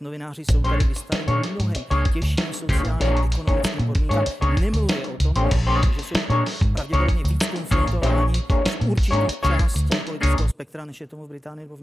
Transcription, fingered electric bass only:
0.49 0.83 A#1 medium
1.12 muted fingered electric bass stroke soft
1.28 1.39 A#2 medium
1.60 1.71 G#2 medium
1.75 muted fingered electric bass stroke soft
1.91 2.02 C#2 medium
2.22 2.33 D2 medium
2.69 2.80 C#2 medium
2.85 2.96 A1 medium
3.00 3.35 A#1 medium
3.64 muted fingered electric bass stroke soft
3.79 3.91 A#2 medium
4.10 4.22 G#2 medium
4.26 muted fingered electric bass stroke soft
4.42 4.53 C#2 medium
4.73 4.85 D2 medium
5.20 5.32 C#2 medium
5.36 5.47 A1 medium
5.51 5.86 A#1 loud
6.14 muted fingered electric bass stroke soft
6.30 6.41 A#2 medium
6.61 6.73 G#2 medium
6.77 muted fingered electric bass stroke soft
6.93 7.04 C#2 loud
7.24 7.36 D2 medium
7.72 7.83 C#2 medium
7.87 7.99 A1 medium
8.02 8.37 A#1 loud
8.66 muted fingered electric bass stroke soft
8.81 8.93 A#2 medium
9.12 9.24 G#2 medium
9.28 muted fingered electric bass stroke soft
9.44 9.56 C#2 loud
9.76 9.87 D2 medium
10.23 10.34 C#2 medium
10.39 10.50 A1 medium

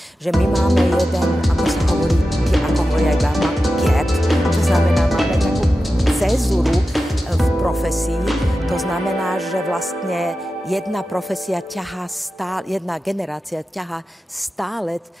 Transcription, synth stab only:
0.34 0.86 A3 loud
0.34 0.86 C4 loud
0.34 0.86 E4 medium
0.34 0.86 G4 medium
0.34 0.86 B4 loud
0.92 0.97 A3 medium
0.92 0.97 C4 medium
0.92 0.97 E4 medium
0.92 0.97 G4 medium
0.92 0.97 B4 medium
1.22 1.31 A3 medium
1.22 1.31 C4 medium
1.22 1.31 E4 medium
1.22 1.31 G4 medium
1.22 1.31 B4 loud
1.58 1.63 A3 loud
1.58 1.63 C4 medium
1.58 1.63 E4 medium
1.58 1.63 G4 medium
1.58 1.63 B4 loud
1.88 2.02 E3 medium
1.88 2.02 G3 medium
1.88 2.02 B3 medium
1.88 2.02 D4 medium
1.88 2.02 G4 medium
2.69 2.73 E3 medium
2.69 2.73 G3 medium
2.69 2.73 B3 medium
2.69 2.73 D4 medium
2.69 2.73 E4 medium
2.98 3.12 E3 medium
2.98 3.12 G3 medium
2.98 3.12 B3 medium
2.98 3.12 D4 medium
2.98 3.12 E4 medium
3.35 3.42 E3 medium
3.35 3.42 G3 medium
3.35 3.42 B3 medium
3.35 3.42 D4 medium
3.35 3.42 G4 medium
3.64 4.42 A3 loud
3.64 4.42 C4 medium
3.64 4.42 E4 medium
3.64 4.42 G4 medium
3.64 4.42 B4 loud
4.45 4.50 A3 medium
4.45 4.50 C4 medium
4.45 4.50 E4 medium
4.45 4.50 G4 medium
4.45 4.50 B4 medium
4.74 4.83 A3 medium
4.74 4.83 C4 medium
4.74 4.84 E4 medium
4.74 4.83 G4 medium
4.74 4.83 B4 loud
5.11 5.16 A3 loud
5.11 5.16 C4 medium
5.11 5.16 E4 medium
5.11 5.16 G4 medium
5.11 5.16 B4 loud
5.41 5.55 E3 medium
5.41 5.55 G3 medium
5.41 5.55 B3 medium
5.41 5.55 D4 medium
5.41 5.55 G4 medium
7.39 11.78 A3 medium
7.39 11.78 C4 medium
7.39 11.78 E4 medium
7.39 11.78 G4 medium
7.39 11.78 B4 medium

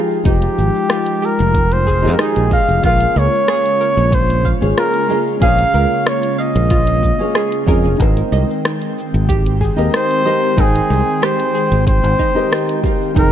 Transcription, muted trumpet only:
0.28 1.27 G4 loud
1.25 1.74 A#4 loud
1.73 2.15 C5 loud
2.14 2.22 A#4 medium
2.20 2.52 G#4 loud
2.53 2.82 F5 loud
2.85 3.20 F5 loud
3.18 4.16 C#5 loud
4.14 4.51 C5 loud
4.79 5.24 A#4 loud
5.43 6.09 F5 loud
6.08 6.39 C#5 loud
6.39 7.64 D#5 loud
9.96 10.61 C5 loud
10.60 11.26 G#4 loud
11.24 11.87 C5 loud
11.88 12.80 C5 loud
13.18 13.32 A#4 loud

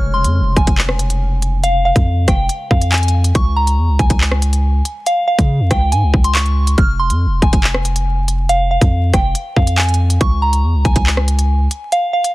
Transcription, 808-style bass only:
0.00 0.26 F1 loud
0.24 0.42 F2 loud
0.40 0.56 F1 loud
0.56 0.67 F1 loud
0.67 1.92 F1 loud
1.96 2.27 F2 loud
2.28 2.48 F1 loud
2.71 3.32 F2 loud
3.35 3.79 C#2 loud
3.78 3.90 E2 loud
3.89 3.99 C#2 loud
3.99 4.10 C#2 loud
4.10 4.82 C#2 loud
5.39 5.62 C#3 loud
5.60 5.70 F2 loud
5.71 5.94 C#2 loud
5.92 6.04 G#2 loud
6.03 6.13 C#2 loud
6.14 6.75 C#2 loud
6.78 7.11 F1 loud
7.10 7.28 F2 loud
7.26 7.41 F1 loud
7.42 7.52 F1 loud
7.53 8.77 F1 loud
8.81 9.12 F2 loud
9.14 9.34 F1 loud
9.56 10.18 F2 loud
10.21 10.65 C#2 loud
10.64 10.76 E2 loud
10.74 10.85 C#2 loud
10.85 10.95 C#2 loud
10.96 11.68 C#2 loud

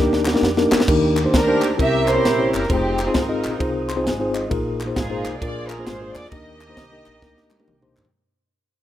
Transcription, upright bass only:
0.00 0.36 D#2 medium
0.42 0.67 F2 medium
0.72 0.86 E2 loud
0.88 1.27 D#2 loud
1.33 1.72 D2 medium
1.79 2.18 C2 loud
2.25 2.50 A#1 loud
2.54 2.68 F#1 medium
2.70 3.08 F1 loud
3.15 3.40 G#1 medium
3.45 3.58 A#1 medium
3.61 4.07 C2 medium
4.06 4.44 G#1 medium
4.51 4.89 A#1 loud
4.96 5.21 G#1 medium
5.25 5.39 C2 medium
5.42 5.80 A#1 medium
5.87 6.12 G#1 loud
6.15 6.30 E2 medium
6.32 6.71 D#2 loud
6.77 7.03 C2 medium
7.07 7.21 A#1 medium
7.23 7.61 D2 medium
7.69 7.93 C2 medium
7.98 8.11 E2 medium

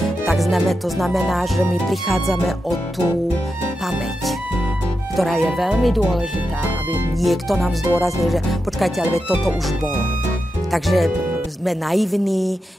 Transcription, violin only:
0.02 0.18 C#5 medium
0.18 0.33 D#5 loud
0.32 0.48 D5 loud
0.49 0.56 A4 loud
0.92 1.07 G5 medium
1.08 1.36 B5 loud
1.38 1.81 A#5 loud
1.80 1.95 B5 medium
1.95 2.24 C#6 loud
3.33 3.48 G5 medium
3.48 3.76 A#5 loud
3.78 4.22 A5 loud
4.21 4.38 A#5 loud
4.36 4.67 B5 loud
5.00 5.26 G5 loud
5.27 5.42 A#5 loud
5.41 5.71 B5 loud
6.20 6.48 A5 loud
6.51 6.65 A#5 loud
6.63 6.93 C6 loud
7.41 7.69 G5 loud
7.71 7.85 A5 loud
7.83 8.13 C6 medium
8.93 9.06 A5 loud
9.05 9.22 C6 medium
9.22 9.36 E6 loud
9.35 9.51 D6 loud
9.52 9.65 F5 medium
9.63 9.81 A5 loud
9.82 10.45 D#6 loud

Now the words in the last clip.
tak to znamená, že my prichádzame o tú pamäť, ktorá je veľmi dôležitá, aby niekto nám zdôraznil, že počkajte, ale toto už bolo. Takže sme naivní,